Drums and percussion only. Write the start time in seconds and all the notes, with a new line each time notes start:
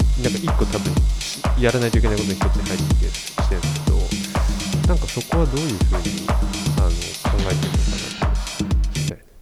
0.00 kick, closed hi-hat, ride
0.13 closed hi-hat, tambourine
0.24 open hi-hat, high conga
0.37 closed hi-hat, tambourine
0.48 kick, clap, closed hi-hat, ride
0.61 open hi-hat, tambourine, high conga
0.73 open hi-hat, high conga
0.85 closed hi-hat, tambourine, low conga
0.97 kick, closed hi-hat, ride, tambourine
1.09 closed hi-hat, tambourine
1.21 open hi-hat
1.33 closed hi-hat, tambourine
1.45 kick, clap, closed hi-hat, ride
1.58 closed hi-hat, tambourine
1.69 open hi-hat
1.82 closed hi-hat, tambourine
1.93 kick, closed hi-hat, ride
2.06 clap, closed hi-hat, tambourine
2.17 open hi-hat, high conga
2.30 closed hi-hat, tambourine
2.42 kick, clap, closed hi-hat, ride
2.55 closed hi-hat, tambourine, high conga
2.66 open hi-hat, high conga
2.79 closed hi-hat, tambourine, low conga
2.90 kick, closed hi-hat, ride, tambourine
3.03 closed hi-hat, tambourine
3.14 open hi-hat
3.26 closed hi-hat, tambourine
3.39 kick, clap, closed hi-hat, ride
3.51 closed hi-hat, tambourine
3.63 open hi-hat, low conga
3.76 closed hi-hat, tambourine
3.87 kick, closed hi-hat, ride, tambourine
4.00 closed hi-hat, tambourine
4.11 open hi-hat, high conga
4.24 closed hi-hat, tambourine
4.35 kick, clap, closed hi-hat, ride, tambourine
4.48 open hi-hat, tambourine, high conga
4.60 open hi-hat, high conga
4.73 closed hi-hat, tambourine, low conga
4.83 kick, closed hi-hat, ride, tambourine
4.97 closed hi-hat, tambourine
5.08 open hi-hat
5.21 closed hi-hat, tambourine
5.33 kick, clap, closed hi-hat, ride
5.45 closed hi-hat, tambourine
5.57 open hi-hat
5.69 closed hi-hat, tambourine
5.81 kick, closed hi-hat, ride
5.93 clap, closed hi-hat, tambourine
6.05 open hi-hat, high conga
6.18 closed hi-hat, tambourine
6.29 kick, clap, closed hi-hat, ride
6.42 closed hi-hat, tambourine, high conga
6.53 open hi-hat, high conga
6.66 closed hi-hat, tambourine, low conga
6.77 kick, closed hi-hat, ride, tambourine
6.90 open hi-hat, tambourine
7.02 open hi-hat
7.14 closed hi-hat, tambourine
7.26 kick, snare, clap, closed hi-hat, ride
7.39 snare, closed hi-hat, tambourine
7.50 open hi-hat, low conga
7.63 snare, closed hi-hat, tambourine
7.74 kick, closed hi-hat, crash
7.87 tambourine, high conga
7.98 open hi-hat
8.11 closed hi-hat, tambourine
8.22 kick, clap, closed hi-hat, tambourine, high conga
8.35 open hi-hat, tambourine
8.47 open hi-hat
8.59 closed hi-hat, tambourine, high conga
8.71 kick, closed hi-hat
8.82 closed hi-hat, tambourine
8.95 open hi-hat, low conga